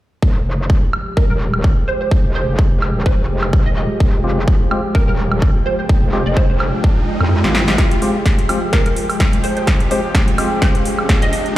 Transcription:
0.22 0.44 F1 medium
0.22 7.74 F3 medium
0.22 7.74 G#3 medium
0.22 11.57 F4 medium
0.22 7.74 G4 medium
0.22 kick loud
0.46 0.81 F1 medium
0.70 kick loud
0.91 11.57 G#3 medium
0.91 high woodblock medium
1.17 1.25 A#4 medium
1.17 kick loud
1.30 1.75 D#1 medium
1.30 1.37 A#4 medium
1.54 high woodblock medium
1.64 kick loud
1.88 1.96 C5 medium
2.01 2.08 C5 medium
2.08 11.57 G5 medium
2.08 kick loud
2.24 2.46 F1 medium
2.35 2.47 C5 medium
2.48 2.93 F1 medium
2.59 kick loud
2.82 high woodblock medium
2.95 3.28 D#1 medium
3.06 3.18 C5 medium
3.06 kick loud
3.30 3.64 F1 medium
3.43 high woodblock medium
3.53 kick loud
3.66 3.88 D#1 medium
3.66 3.73 D#5 medium
3.77 3.85 D#5 medium
4.00 4.22 F1 medium
4.00 kick loud
4.00 riser medium
4.24 4.59 F1 loud
4.24 4.39 G#3 medium
4.24 4.39 C4 medium
4.24 4.39 F4 medium
4.24 4.39 G4 medium
4.48 kick loud
4.71 4.81 G#3 medium
4.71 4.81 C4 medium
4.71 4.81 F4 medium
4.71 4.81 G4 medium
4.71 high woodblock medium
4.95 5.03 A#4 medium
4.95 kick loud
5.08 5.53 D#1 loud
5.08 5.15 A#4 medium
5.32 high woodblock medium
5.42 kick loud
5.66 5.74 C5 medium
5.79 5.86 C5 medium
5.89 kick loud
6.03 6.24 F1 medium
6.13 6.23 G#3 loud
6.13 6.23 C4 medium
6.13 6.23 F4 medium
6.13 6.23 G4 loud
6.26 6.71 F1 medium
6.26 6.35 D#5 medium
6.37 6.45 C5 medium
6.37 kick loud
6.50 6.57 C5 medium
6.60 high woodblock medium
6.84 kick loud
7.21 7.42 F2 medium
7.21 high woodblock medium
7.44 7.77 G#1 medium
7.44 7.57 G#3 medium
7.44 7.57 C4 medium
7.44 7.57 F4 medium
7.44 7.57 G4 medium
7.44 snare medium
7.55 snare medium
7.68 7.76 G#3 medium
7.68 7.76 C4 medium
7.68 7.76 F4 medium
7.68 7.76 G4 medium
7.68 snare medium
7.78 11.57 F3 medium
7.78 11.57 G#3 medium
7.78 11.57 G4 medium
7.78 kick loud
7.78 snare soft
7.78 closed hi-hat medium
7.78 riser medium
7.91 closed hi-hat medium
8.02 8.17 G#3 medium
8.02 8.17 C4 medium
8.02 8.17 F4 medium
8.02 8.17 G4 loud
8.02 open hi-hat loud
8.26 kick loud
8.26 snare soft
8.26 closed hi-hat medium
8.39 closed hi-hat medium
8.49 8.59 G#3 medium
8.49 8.59 C4 medium
8.49 8.59 F4 medium
8.49 8.59 G4 medium
8.49 open hi-hat loud
8.49 high woodblock medium
8.73 8.81 A#4 medium
8.73 kick loud
8.73 snare medium
8.73 closed hi-hat medium
8.86 8.93 A#4 medium
8.86 closed hi-hat medium
8.96 open hi-hat loud
9.10 open hi-hat medium
9.10 high woodblock medium
9.20 kick loud
9.20 snare medium
9.20 closed hi-hat medium
9.33 closed hi-hat medium
9.44 9.52 C5 medium
9.44 open hi-hat loud
9.57 9.64 C5 medium
9.57 closed hi-hat soft
9.67 kick loud
9.67 snare medium
9.67 closed hi-hat medium
9.80 closed hi-hat medium
9.91 10.01 G#3 medium
9.91 10.01 C4 medium
9.91 10.01 F4 medium
9.91 10.01 G4 loud
9.91 10.03 C5 medium
9.91 open hi-hat loud
10.15 kick loud
10.15 snare medium
10.15 closed hi-hat medium
10.28 closed hi-hat medium
10.38 11.57 G#3 loud
10.38 11.57 C4 medium
10.38 11.57 F4 medium
10.38 11.57 G4 loud
10.38 open hi-hat loud
10.38 high woodblock medium
10.62 10.74 C5 medium
10.62 kick loud
10.62 snare medium
10.62 closed hi-hat medium
10.75 closed hi-hat medium
10.85 open hi-hat loud
10.99 high woodblock medium
11.09 kick loud
11.09 snare medium
11.09 closed hi-hat medium
11.22 11.29 D#5 medium
11.22 closed hi-hat medium
11.33 11.41 D#5 medium
11.33 open hi-hat loud
11.46 closed hi-hat soft

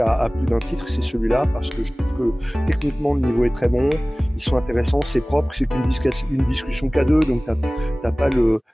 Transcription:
0.06 0.15 D1 loud
0.06 0.39 C#4 medium
0.06 0.40 D4 medium
0.06 0.40 F#4 medium
0.06 0.40 A4 medium
0.06 kick loud
0.20 0.29 D1 medium
0.34 0.52 D2 loud
0.48 kick medium
0.61 0.80 D1 loud
0.61 1.03 C#4 medium
0.61 1.03 D4 medium
0.61 1.03 F#4 medium
0.61 1.03 B4 medium
0.61 finger snap loud
0.89 1.07 D2 loud
1.17 1.35 D1 loud
1.30 1.72 C#4 loud
1.30 1.72 D4 medium
1.30 1.72 F#4 medium
1.30 1.72 A4 loud
1.44 1.53 D2 loud
1.44 kick medium
1.58 1.67 D2 loud
1.71 1.90 D1 medium
1.71 finger snap loud
1.99 2.17 D2 medium
1.99 2.27 C#4 medium
1.99 2.27 D4 medium
1.99 2.27 F#4 medium
1.99 2.27 B4 medium
1.99 kick medium
2.27 2.36 D1 loud
2.41 2.49 D1 medium
2.54 2.72 D2 medium
2.54 2.96 A3 medium
2.54 2.96 D4 medium
2.54 2.96 G4 medium
2.54 2.96 A4 medium
2.68 kick loud
2.82 3.00 D1 loud
2.82 finger snap loud
3.09 3.27 D2 medium
3.23 3.56 A3 medium
3.23 3.56 D4 medium
3.23 3.56 G4 medium
3.23 3.56 A4 medium
3.37 3.55 D1 loud
3.64 3.73 D2 loud
3.64 kick medium
3.78 3.87 D2 loud
3.78 4.19 A3 medium
3.78 4.20 D4 medium
3.78 4.20 G4 medium
3.78 4.20 A4 medium
3.92 4.10 D1 loud
3.92 finger snap loud
4.19 4.37 D2 loud
4.19 kick medium
4.47 4.56 D1 loud
4.47 4.80 B3 medium
4.47 4.80 E4 medium
4.47 4.80 A4 medium
4.47 4.80 B4 medium
4.47 kick loud
4.61 4.70 D1 medium
4.74 4.92 D2 loud
4.88 kick medium
5.02 5.20 D1 loud
5.02 5.43 B3 medium
5.02 5.43 E4 medium
5.02 5.43 A4 medium
5.02 5.43 D5 medium
5.02 finger snap loud
5.29 5.47 D2 medium
5.57 5.75 D1 loud
5.70 6.12 B3 loud
5.70 6.12 E4 medium
5.70 6.12 A4 medium
5.70 6.12 B4 loud
5.84 5.93 D2 medium
5.84 kick medium
5.98 6.07 D2 medium
6.12 6.30 D1 loud
6.12 finger snap loud
6.39 6.57 D2 medium
6.39 6.67 B3 medium
6.39 6.67 E4 medium
6.39 6.67 A4 medium
6.39 6.67 B4 medium
6.39 kick medium
6.67 6.76 D1 loud
6.81 6.90 D1 loud
6.94 7.12 D2 loud
6.94 7.36 D4 medium
6.94 7.36 F#4 medium
6.94 7.36 A4 medium
6.94 7.36 B4 medium
7.08 kick medium
7.22 7.40 D1 loud
7.22 finger snap loud
7.49 7.67 D2 loud
7.63 7.96 D4 medium
7.63 7.96 F#4 medium
7.63 7.96 A4 medium
7.63 7.96 B4 loud
7.77 7.95 D1 loud
8.04 8.13 D2 medium
8.18 8.27 D2 loud
8.18 8.56 D4 medium
8.18 8.56 F#4 medium
8.18 8.56 A4 medium
8.18 8.56 B4 medium
8.32 8.50 D1 loud
8.32 finger snap loud

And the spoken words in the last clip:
à, à plus d'un titre, c'est celui-là parce que je trouve que techniquement le niveau est très bon, ils sont intéressants, c'est propre, c'est une, une, discussion qu'à deux, donc t'as pas le